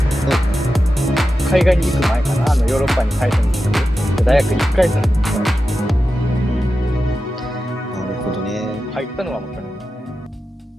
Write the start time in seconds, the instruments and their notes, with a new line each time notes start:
Already playing: ambient pad C#3 C#4 E4 D#5, downlifter
0.00 analog synth bass C#2, closed hi-hat
0.11 analog synth bass C#2, open hi-hat
0.22 analog synth bass C#2, closed hi-hat
0.32 kick, clap, closed hi-hat
0.43 closed hi-hat
0.54 analog synth bass C#2, open hi-hat
0.65 analog synth bass B1, closed hi-hat
0.75 kick, closed hi-hat
0.86 closed hi-hat
0.97 analog synth bass C#2, open hi-hat
1.07 analog synth bass C#2
1.18 kick, clap, closed hi-hat
1.29 closed hi-hat
1.40 analog synth bass C#2, open hi-hat
1.50 analog synth bass C#2, closed hi-hat
1.61 kick, closed hi-hat
1.72 analog synth bass C#2, closed hi-hat
1.82 analog synth bass C#2, open hi-hat
1.93 analog synth bass C#2, closed hi-hat
2.04 kick, clap, closed hi-hat
2.15 closed hi-hat
2.25 analog synth bass C#2, open hi-hat
2.36 analog synth bass B1, closed hi-hat
2.47 ambient pad G#3 D#4 F#4 B4, kick, closed hi-hat
2.57 closed hi-hat
2.68 analog synth bass G#1, open hi-hat
2.79 analog synth bass G#1, closed hi-hat
2.90 kick, clap, closed hi-hat
3.00 closed hi-hat
3.11 analog synth bass G#1, open hi-hat
3.22 analog synth bass G#1, closed hi-hat
3.32 kick, clap, closed hi-hat
3.43 analog synth bass G#1, closed hi-hat
3.54 analog synth bass G#1, open hi-hat
3.65 analog synth bass G#1, closed hi-hat
3.75 kick, clap, closed hi-hat
3.86 closed hi-hat
3.97 analog synth bass G#1, open hi-hat
4.07 analog synth bass F#1, closed hi-hat
4.18 kick, closed hi-hat
4.29 closed hi-hat
4.39 analog synth bass G#1, open hi-hat
4.50 analog synth bass G#1, closed hi-hat
4.61 kick, clap, closed hi-hat
4.72 closed hi-hat
4.82 analog synth bass G#1, open hi-hat
4.93 analog synth bass G#1, closed hi-hat
5.04 kick, closed hi-hat
5.15 analog synth bass G#1, closed hi-hat
5.25 analog synth bass G#1, clap, open hi-hat
5.36 analog synth bass G#2, closed hi-hat
5.47 kick, clap, closed hi-hat
5.57 closed hi-hat
5.68 analog synth bass G#1, open hi-hat
5.79 analog synth bass G#2, closed hi-hat
5.89 analog synth bass B1, ambient pad B2 B3 F#4 D#5, kick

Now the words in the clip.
けど、うんうんうん。海外に行く前かな、あのヨーロッパに最初に行く、で大学1回生の時から知ってたんですけうん、なるほどね。ど、入ったのはもう去年ですね。